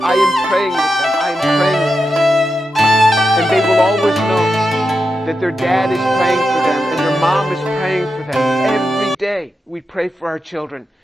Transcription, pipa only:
0.09 0.40 C5 medium
0.44 0.75 A4 medium
0.78 1.09 G4 medium
1.14 1.44 E4 medium
1.48 2.11 D4 medium
2.16 2.62 E4 medium
2.84 3.14 A4 medium
3.17 3.48 G4 medium
3.49 3.56 E4 medium
3.57 3.63 E4 medium
3.64 3.70 E4 medium
3.73 3.78 E4 medium
3.79 3.85 E4 medium
3.86 3.92 E4 medium
4.03 4.18 D4 medium
4.18 4.71 A3 medium
4.71 4.83 G#3 medium
4.83 5.20 G3 medium
5.62 5.67 C4 medium
5.70 5.75 C4 soft
5.77 5.82 C4 soft
5.83 5.89 C4 soft
5.92 5.97 C4 soft
5.99 6.04 C4 soft
6.05 6.11 C4 soft
6.14 6.19 C4 soft
6.21 6.27 C4 soft
6.29 6.34 C4 soft
6.35 6.40 C4 soft
6.41 6.48 C4 soft
6.50 6.56 C4 soft
6.59 6.63 D4 soft
6.63 6.89 C4 medium
6.92 6.98 E4 soft
6.99 7.30 D4 medium
7.32 7.64 C4 medium
7.66 8.13 A3 medium
8.36 8.67 C4 medium
8.69 9.15 D4 medium

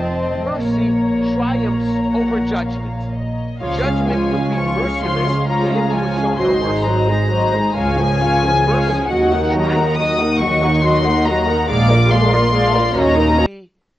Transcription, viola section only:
0.00 0.62 C4 medium
0.63 3.08 A#3 medium
3.62 3.84 F3 medium
3.62 3.84 F4 medium
3.85 4.09 G#3 medium
3.85 4.09 C#4 medium
4.09 4.33 F3 medium
4.09 4.33 F4 medium
4.34 4.57 G#3 medium
4.34 4.57 C#4 medium
4.58 4.79 F3 medium
4.58 4.79 F4 medium
4.80 5.03 G#3 medium
4.80 5.03 C#4 medium
5.03 5.26 F3 medium
5.03 5.26 F4 medium
5.27 5.49 G#3 medium
5.27 5.49 C#4 medium
5.48 5.69 F3 medium
5.48 5.70 F4 medium
5.71 5.93 G#3 medium
5.71 5.94 C#4 medium
5.94 6.16 F3 medium
5.94 6.16 F4 medium
6.17 6.39 G#3 medium
6.17 6.39 C#4 medium
6.39 6.60 F#3 medium
6.39 6.60 F#4 medium
6.64 6.85 G#3 medium
6.64 6.85 D#4 medium
6.85 7.08 F#3 medium
6.85 7.08 F#4 medium
7.08 7.30 G#3 medium
7.08 7.30 D#4 medium
7.29 7.51 F#3 medium
7.29 7.51 F#4 medium
7.54 7.75 G#3 medium
7.54 7.76 D#4 medium
7.75 7.97 G#3 medium
7.75 7.97 F4 medium
7.98 8.21 F3 medium
7.98 8.21 C#4 medium
8.22 8.44 G#3 medium
8.22 8.44 F4 medium
8.44 8.66 F3 medium
8.44 8.66 C#4 medium
8.67 8.87 G#3 medium
8.67 8.87 F4 medium
8.90 9.11 F3 medium
8.90 9.11 C#4 medium
9.11 9.31 F#3 medium
9.11 9.31 F#4 medium
9.34 9.55 A#3 medium
9.34 9.54 D#4 medium
9.56 9.76 F#3 medium
9.56 9.76 F#4 medium
9.77 9.97 A#3 medium
9.77 9.98 D#4 medium
9.99 10.18 F#3 medium
9.99 10.17 F#4 medium
10.20 10.40 A#3 medium
10.20 10.40 D#4 medium
10.41 10.61 F#3 medium
10.41 10.61 F#4 medium
10.63 10.83 A#3 medium
10.63 10.83 D#4 medium
10.84 11.04 F#3 medium
10.84 11.03 F#4 medium
11.05 11.27 A#3 medium
11.05 11.26 D#4 medium
11.26 11.48 F#3 medium
11.26 11.48 F#4 medium
11.48 11.70 A#3 medium
11.48 11.70 D#4 medium
11.70 11.90 G#3 medium
11.70 11.89 G#4 medium
11.91 12.12 A#3 medium
11.91 12.12 F4 medium
12.12 12.33 G#3 medium
12.12 12.33 G#4 medium
12.33 12.53 A#3 medium
12.33 12.53 F4 medium
12.54 12.73 G#3 medium
12.54 12.73 G#4 medium
12.74 12.95 A#3 medium
12.74 12.95 F4 medium
12.94 13.14 C#4 medium
12.94 13.14 F#4 medium
13.15 13.36 A#3 medium
13.15 13.36 D#4 medium
13.36 13.47 C#4 medium
13.36 13.47 F#4 medium

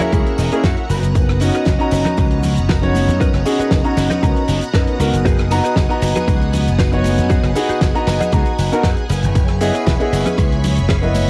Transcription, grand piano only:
0.13 0.49 A#3 medium
0.13 0.49 C#4 medium
0.13 0.49 E4 medium
0.13 0.49 G#4 medium
0.52 0.65 A#3 medium
0.52 0.65 C#4 medium
0.52 0.65 E4 medium
0.52 0.65 G#4 loud
1.41 1.77 C#4 loud
1.41 1.77 D#4 medium
1.41 1.77 F#4 medium
1.79 2.79 C#4 loud
1.79 2.79 D#4 medium
1.79 2.79 F#4 medium
1.79 2.80 A#5 loud
2.82 3.43 C#4 medium
2.82 3.43 D#4 medium
2.82 3.43 F#4 medium
2.82 3.44 C#5 medium
3.45 3.81 C#4 loud
3.45 3.82 D#4 medium
3.45 3.82 F#4 medium
3.45 3.82 G#4 loud
3.84 4.20 C#4 loud
3.84 4.20 D#4 medium
3.84 4.20 F#4 medium
3.84 4.20 A#5 loud
4.22 4.59 C#4 medium
4.22 4.59 D#4 medium
4.22 4.59 F#4 medium
4.22 4.59 A#5 medium
4.73 4.96 C#4 medium
4.73 4.97 D#4 medium
4.73 4.97 F#4 medium
4.73 4.97 B4 medium
4.99 5.48 B3 medium
4.99 5.48 D#4 medium
4.99 5.48 F#4 medium
4.99 5.48 A#4 medium
5.51 5.87 B3 loud
5.51 5.87 D#4 medium
5.51 5.87 F#4 medium
5.51 5.87 A#5 loud
5.89 6.89 B3 loud
5.89 6.89 D#4 medium
5.89 6.90 F#4 medium
5.89 6.90 A#5 loud
6.92 7.53 B3 medium
6.92 7.53 D#4 medium
6.92 7.53 F#4 medium
6.92 7.54 C#5 loud
7.55 7.92 B3 medium
7.55 7.92 D#4 medium
7.55 7.92 F#4 medium
7.55 7.92 G#4 loud
7.95 8.30 B3 loud
7.95 8.30 D#4 medium
7.95 8.30 F#4 medium
7.95 8.30 A#5 loud
8.33 8.69 B3 medium
8.33 8.69 D#4 medium
8.33 8.70 F#4 medium
8.33 8.70 A#5 medium
8.72 8.85 B3 medium
8.72 8.85 D#4 medium
8.72 8.86 F#4 medium
8.72 8.86 A#4 loud
9.61 9.97 B3 loud
9.61 9.97 E4 medium
9.61 9.97 G#4 loud
9.61 9.97 D#5 medium
9.99 10.99 B3 loud
9.99 11.00 E4 medium
9.99 11.00 G#4 loud
9.99 10.99 D#5 medium
11.02 11.30 B3 medium
11.02 11.30 E4 medium
11.02 11.30 B4 loud
11.02 11.30 D#5 medium

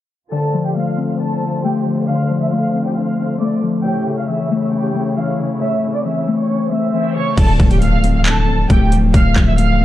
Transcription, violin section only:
0.32 0.63 A4 medium
0.32 0.63 A5 loud
0.65 0.74 G4 medium
0.65 0.73 G5 medium
0.76 1.07 F5 medium
0.76 1.07 F6 medium
1.09 1.17 F5 medium
1.09 1.18 F6 medium
1.20 1.62 A4 medium
1.20 1.61 A5 medium
1.64 1.81 G4 medium
1.64 1.81 G5 medium
2.08 2.39 F5 loud
2.08 2.40 F6 medium
2.41 2.50 E5 medium
2.41 2.50 E6 medium
2.52 2.83 F5 medium
2.52 2.84 F6 medium
2.85 2.94 G4 medium
2.85 2.94 G5 medium
2.96 3.38 F5 medium
2.96 3.38 F6 medium
3.40 3.57 D5 medium
3.40 3.58 D6 medium
3.85 4.16 G4 medium
3.85 4.16 G5 loud
4.18 4.26 F5 medium
4.18 4.27 F6 medium
4.29 4.60 E5 medium
4.29 4.60 E6 medium
4.62 4.70 E5 medium
4.62 4.71 E6 medium
4.73 5.15 G4 medium
4.73 5.14 G5 medium
5.17 5.34 F5 medium
5.17 5.34 F6 medium
5.61 5.92 E5 loud
5.61 5.93 E6 medium
5.94 6.03 D5 medium
5.94 6.03 D6 medium
6.05 6.36 E5 medium
6.05 6.37 E6 medium
6.38 6.69 C#5 medium
6.38 6.70 C#6 medium
6.71 7.13 E5 medium
6.71 7.13 E6 medium
7.15 7.32 C#5 medium
7.15 7.33 C#6 medium
7.37 7.69 A4 medium
7.37 7.69 A5 loud
7.71 7.80 G4 medium
7.71 7.79 G5 medium
7.82 8.13 F5 medium
7.82 8.13 F6 medium
8.15 8.23 F5 medium
8.15 8.24 F6 medium
8.26 8.68 A4 medium
8.26 8.67 A5 medium
8.70 8.87 G4 medium
8.70 8.87 G5 medium
9.14 9.45 F5 loud
9.14 9.46 F6 medium
9.47 9.56 E5 medium
9.47 9.56 E6 medium
9.58 9.84 F5 loud
9.58 9.84 F6 medium

